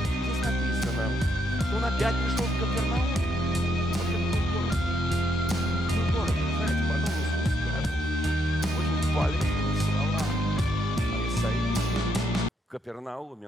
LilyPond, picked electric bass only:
\new Staff \with { instrumentName = "Picked electric bass" } { \clef bass \time 4/4 \key c \minor \tempo 4 = 77 c,8 c,8 c,8 g,,8 c,8 c,8 c,8 c,8 | f,,8 f,,8 f,,8 f,,8 f,,8 f,,8 f,,8 f,,8 | ees,8 ees,8 ees,8 bes,,8 ees,8 ees,8 ees,8 ees,8 | aes,,8 aes,,8 aes,,8 aes,,8 bes,,8 bes,,8 bes,,8 bes,,8 | }